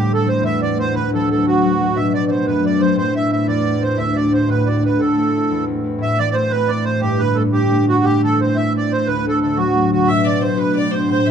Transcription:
0.00 0.47 A2 medium
0.00 1.93 A2 medium
0.00 0.15 B3 soft
0.00 1.12 D4 soft
0.00 0.34 E4 soft
0.00 0.12 G4 medium
0.00 0.92 A4 medium
0.08 0.24 E3 soft
0.08 0.24 A3 soft
0.08 0.25 C4 soft
0.14 0.28 A4 medium
0.24 0.59 E3 soft
0.24 0.60 A3 soft
0.24 0.60 C4 soft
0.24 0.44 C5 medium
0.41 0.98 E2 medium
0.41 0.61 E5 medium
0.60 0.76 E3 soft
0.60 0.77 A3 soft
0.60 0.77 C4 soft
0.60 0.78 D5 medium
0.77 0.98 E3 soft
0.77 3.13 A3 soft
0.77 2.01 C4 soft
0.77 0.95 C5 medium
0.93 2.00 D2 medium
0.93 1.11 B4 medium
1.11 1.25 E3 soft
1.11 1.26 F#3 soft
1.11 1.29 D4 soft
1.11 1.29 A4 medium
1.26 1.60 E3 soft
1.26 1.61 F#3 soft
1.26 1.63 D4 soft
1.31 1.46 A4 medium
1.43 2.00 A2 medium
1.43 1.98 F#4 medium
1.61 1.77 E3 soft
1.61 1.78 F#3 soft
1.61 1.79 D4 soft
1.78 2.00 E3 soft
1.78 2.00 F#3 soft
1.78 2.14 D4 medium
1.94 6.01 A2 medium
1.94 2.50 B2 medium
1.94 2.13 E5 medium
2.14 2.29 F#3 soft
2.14 2.30 B3 soft
2.14 2.30 D4 soft
2.14 2.25 D5 medium
2.27 2.63 F#3 soft
2.27 2.64 B3 soft
2.27 2.65 D4 medium
2.27 2.46 C5 medium
2.27 2.30 D5 medium
2.46 3.01 F#2 medium
2.46 2.65 B4 medium
2.64 2.79 F#3 soft
2.64 2.80 B3 soft
2.64 2.81 D4 medium
2.64 2.81 D5 medium
2.80 3.01 F#3 soft
2.80 3.19 B3 soft
2.80 4.14 D4 soft
2.80 2.96 C5 medium
2.95 3.52 A2 medium
2.95 3.14 C5 medium
3.13 3.29 A3 soft
3.13 3.29 C4 soft
3.13 3.30 E4 soft
3.13 3.31 E5 medium
3.29 3.64 A3 soft
3.29 3.64 C4 soft
3.29 3.65 E4 soft
3.29 3.47 E5 medium
3.47 4.03 E2 medium
3.47 3.83 D5 medium
3.64 3.80 A3 soft
3.64 3.81 C4 soft
3.64 3.81 E4 soft
3.80 4.13 A3 soft
3.80 5.17 C4 soft
3.80 5.18 E4 soft
3.80 3.99 C5 medium
3.97 5.05 D2 medium
3.97 4.17 E5 medium
4.14 4.30 A3 soft
4.14 4.31 D4 soft
4.14 4.31 F#4 soft
4.14 4.33 D5 medium
4.30 4.66 A3 soft
4.30 4.66 D4 soft
4.30 4.67 F#4 medium
4.30 4.50 C5 medium
4.48 4.98 A2 medium
4.48 4.68 B4 medium
4.66 4.83 A3 soft
4.66 4.84 D4 soft
4.66 4.84 F#4 soft
4.66 4.84 D5 medium
4.83 5.17 A3 soft
4.83 7.52 D4 soft
4.83 7.07 F#4 soft
4.83 5.01 B4 medium
4.99 5.56 A2 medium
4.99 5.65 A4 medium
5.17 5.32 A3 soft
5.17 5.35 C4 soft
5.17 5.37 E4 soft
5.32 5.66 A3 soft
5.32 5.67 C4 soft
5.38 5.67 E4 soft
5.51 6.06 E2 medium
5.67 5.83 A3 soft
5.67 5.84 C4 soft
5.67 5.84 E4 soft
5.84 6.33 A3 soft
5.84 6.50 C4 soft
5.84 6.69 E4 soft
5.98 7.08 A2 medium
5.98 10.06 A2 medium
5.98 6.19 E5 medium
6.18 7.08 E3 medium
6.18 6.29 D5 loud
6.31 6.85 A3 soft
6.31 6.52 C5 medium
6.31 6.35 D5 medium
6.50 8.38 C4 soft
6.50 6.71 B4 medium
6.68 8.57 E4 soft
6.68 6.84 D5 medium
6.85 7.37 A3 soft
6.85 7.01 C5 medium
7.01 8.10 G2 medium
7.01 7.21 G4 medium
7.19 8.10 D3 soft
7.19 7.37 B4 loud
7.35 7.70 A3 soft
7.35 7.43 A4 medium
7.53 7.87 D4 medium
7.53 7.85 G4 medium
7.71 9.75 A3 medium
7.88 10.41 D4 soft
7.88 8.05 F#4 medium
8.04 9.12 A2 medium
8.04 8.22 G4 medium
8.24 9.12 E3 soft
8.24 8.40 A4 medium
8.39 8.74 C4 medium
8.39 8.57 C5 medium
8.56 8.91 E4 medium
8.56 8.73 E5 medium
8.75 10.14 C4 soft
8.75 8.92 D5 medium
8.92 11.31 E4 soft
8.92 9.08 C5 medium
9.07 10.13 D2 medium
9.07 9.26 B4 medium
9.26 9.45 A2 soft
9.26 9.40 A4 medium
9.41 9.90 D3 medium
9.41 9.58 A4 medium
9.57 9.96 F#3 medium
9.57 9.91 F#4 medium
9.75 11.31 A3 soft
9.91 10.13 D3 medium
9.91 10.09 F#4 medium
10.07 11.31 A2 medium
10.07 11.15 B2 medium
10.07 10.26 E5 medium
10.07 10.27 E5 loud
10.25 11.15 F#3 soft
10.25 10.42 D5 medium
10.25 10.43 D5 medium
10.41 10.76 D4 soft
10.41 10.59 C5 medium
10.56 10.92 F#4 medium
10.56 10.75 B4 medium
10.56 10.78 B4 medium
10.75 11.31 D4 soft
10.75 10.93 D5 medium
10.75 10.95 D5 medium
10.91 11.31 F#4 soft
10.91 11.08 C5 medium
10.91 11.10 C5 medium
11.08 11.31 A2 medium
11.08 11.28 C5 medium
11.12 11.28 C5 medium
11.26 11.31 E3 soft
11.26 11.31 E5 medium

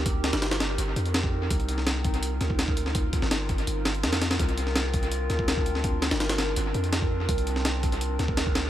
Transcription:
0.00 0.32 D2 medium
0.00 8.69 C4 medium
0.00 4.36 D#4 medium
0.00 1.47 G4 medium
0.00 8.69 A#4 medium
0.06 kick loud
0.06 closed hi-hat loud
0.24 snare loud
0.24 closed hi-hat medium
0.33 0.77 G1 medium
0.33 snare loud
0.33 closed hi-hat medium
0.42 snare loud
0.42 closed hi-hat medium
0.51 snare loud
0.51 closed hi-hat medium
0.60 snare loud
0.60 closed hi-hat medium
0.78 0.94 G1 loud
0.78 closed hi-hat loud
0.96 1.49 F2 loud
0.96 closed hi-hat medium
1.05 closed hi-hat soft
1.14 snare loud
1.14 closed hi-hat loud
1.23 kick loud
1.50 2.39 C2 loud
1.50 8.69 F4 medium
1.50 kick loud
1.50 closed hi-hat medium
1.60 closed hi-hat soft
1.69 closed hi-hat medium
1.78 snare soft
1.87 snare loud
1.87 closed hi-hat medium
2.04 kick loud
2.04 closed hi-hat medium
2.14 closed hi-hat soft
2.23 closed hi-hat medium
2.41 3.21 D2 medium
2.41 snare soft
2.41 closed hi-hat medium
2.50 kick medium
2.59 snare loud
2.59 closed hi-hat medium
2.68 kick loud
2.77 closed hi-hat medium
2.86 snare soft
2.95 kick loud
2.95 closed hi-hat medium
3.13 kick loud
3.13 closed hi-hat medium
3.22 3.67 G1 loud
3.22 snare medium
3.31 snare loud
3.31 closed hi-hat loud
3.49 kick loud
3.49 closed hi-hat medium
3.58 closed hi-hat soft
3.67 4.05 G1 loud
3.67 closed hi-hat medium
3.85 snare loud
3.85 closed hi-hat medium
3.94 closed hi-hat soft
4.03 4.38 F2 medium
4.03 snare loud
4.03 closed hi-hat medium
4.12 snare loud
4.12 closed hi-hat medium
4.21 snare loud
4.21 closed hi-hat medium
4.31 snare loud
4.31 closed hi-hat medium
4.39 5.28 C2 loud
4.39 8.69 D4 medium
4.39 kick loud
4.39 closed hi-hat medium
4.49 closed hi-hat soft
4.57 closed hi-hat medium
4.67 snare soft
4.75 snare loud
4.75 closed hi-hat loud
4.94 kick loud
4.94 closed hi-hat medium
5.03 closed hi-hat soft
5.11 closed hi-hat medium
5.30 6.10 D2 medium
5.30 snare soft
5.30 closed hi-hat medium
5.39 kick medium
5.48 snare loud
5.48 closed hi-hat medium
5.57 kick loud
5.66 closed hi-hat medium
5.75 snare soft
5.84 kick loud
5.84 closed hi-hat medium
6.02 snare loud
6.02 closed hi-hat medium
6.11 6.56 G1 medium
6.11 snare loud
6.11 closed hi-hat medium
6.20 snare loud
6.20 closed hi-hat medium
6.29 snare loud
6.29 closed hi-hat medium
6.38 snare loud
6.38 closed hi-hat medium
6.56 6.73 G1 loud
6.56 closed hi-hat medium
6.74 7.27 F2 loud
6.74 closed hi-hat medium
6.84 closed hi-hat soft
6.93 snare loud
6.93 closed hi-hat medium
7.02 kick loud
7.29 8.18 C2 loud
7.29 kick loud
7.29 closed hi-hat medium
7.38 closed hi-hat soft
7.47 closed hi-hat medium
7.56 snare soft
7.65 snare loud
7.65 closed hi-hat loud
7.83 kick loud
7.83 closed hi-hat medium
7.92 closed hi-hat soft
8.01 closed hi-hat loud
8.19 8.69 D2 medium
8.19 snare soft
8.19 closed hi-hat medium
8.28 kick loud
8.37 snare loud
8.37 closed hi-hat medium
8.46 kick loud
8.55 snare loud
8.55 closed hi-hat medium

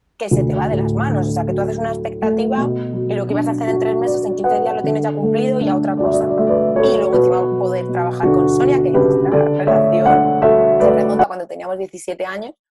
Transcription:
0.31 2.53 D2 soft
0.71 2.17 A2 soft
1.09 2.53 D3 soft
1.48 2.55 F#3 soft
2.22 2.57 A3 soft
2.57 4.79 B2 soft
2.93 4.40 F#3 soft
3.30 4.79 D4 soft
3.67 4.79 F#4 soft
4.05 4.41 D5 soft
4.44 4.82 B4 soft
4.44 4.80 F#5 medium
4.84 7.08 D3 soft
5.23 6.37 A3 soft
5.61 7.08 D4 soft
5.97 6.74 F#4 soft
5.97 6.06 D5 soft
6.05 6.14 E5 soft
6.11 6.21 D5 soft
6.21 6.29 E5 soft
6.28 6.37 D5 soft
6.38 7.10 A3 soft
6.38 6.46 E5 soft
6.47 6.74 B4 soft
6.47 6.75 D5 medium
6.75 7.11 F#4 soft
6.75 7.11 A4 soft
6.75 7.14 C#5 medium
7.12 7.87 B2 soft
7.12 8.20 F#4 soft
7.12 8.19 B4 medium
7.51 8.93 F#3 soft
7.89 8.58 B2 soft
8.23 9.30 D3 soft
8.23 8.92 D4 soft
8.23 8.92 F#4 medium
8.60 9.30 B2 soft
8.94 9.32 C#3 soft
8.94 9.29 G4 medium
8.94 9.29 B4 medium
9.32 11.24 D3 medium
9.32 9.66 A4 medium
9.32 9.70 D5 medium
9.67 10.80 A3 soft
9.67 10.02 C#5 medium
9.67 10.06 E5 medium
10.05 11.24 D4 soft
10.05 10.41 D5 medium
10.05 10.44 F#5 medium
10.42 11.18 F#4 soft
10.42 10.78 A4 medium
10.42 10.82 E5 medium
10.80 11.24 A3 soft
10.80 11.16 B4 medium
10.80 11.17 D5 medium
11.19 11.24 F#4 soft
11.19 11.24 D5 medium
11.19 11.24 F#5 medium

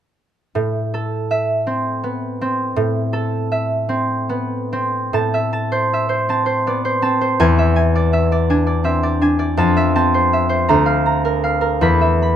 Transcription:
0.55 2.75 A2 medium
0.94 3.12 A4 soft
1.31 3.50 E5 soft
1.67 2.40 C4 soft
2.04 2.66 B3 soft
2.41 3.88 C4 soft
2.76 5.12 A2 medium
3.13 7.03 A4 medium
3.52 5.33 E5 soft
3.89 4.71 C4 soft
4.29 5.01 B3 soft
4.73 6.28 C4 soft
5.13 7.42 A2 medium
5.13 5.52 A5 medium
5.34 5.92 E5 soft
5.53 6.28 A5 medium
5.72 6.08 C5 soft
5.93 7.57 E5 soft
6.09 6.45 C5 soft
6.29 7.01 C4 soft
6.29 7.01 A5 soft
6.46 6.84 C5 soft
6.67 7.28 B3 soft
6.67 6.97 D5 soft
6.85 7.20 C5 medium
7.02 7.42 C4 soft
7.02 7.42 A5 medium
7.21 7.42 C5 medium
7.40 9.61 E2 medium
7.40 7.75 G#5 medium
7.59 8.12 E5 medium
7.76 8.49 G#5 medium
7.95 8.31 D5 medium
8.13 8.83 E5 soft
8.32 8.65 D5 medium
8.50 9.20 D4 soft
8.50 9.21 G#5 soft
8.67 9.02 D5 soft
8.84 9.46 C4 soft
8.84 9.15 E5 soft
9.03 9.38 D5 medium
9.21 9.60 D4 soft
9.21 9.61 G#5 medium
9.39 9.60 D5 medium
9.57 10.72 F2 medium
9.57 9.94 A5 medium
9.77 10.32 E5 medium
9.95 10.73 C4 soft
9.95 10.73 A5 medium
10.14 10.48 C5 soft
10.33 10.73 E5 soft
10.49 10.72 C5 soft
10.69 11.87 D2 medium
10.69 11.05 A#5 medium
10.86 11.42 F5 soft
11.06 11.86 A#5 medium
11.25 11.60 A#4 soft
11.44 11.86 F5 soft
11.61 11.85 A#4 medium
11.81 12.36 E2 medium
11.81 12.21 B5 medium
12.01 12.36 E5 soft
12.22 12.36 B5 soft

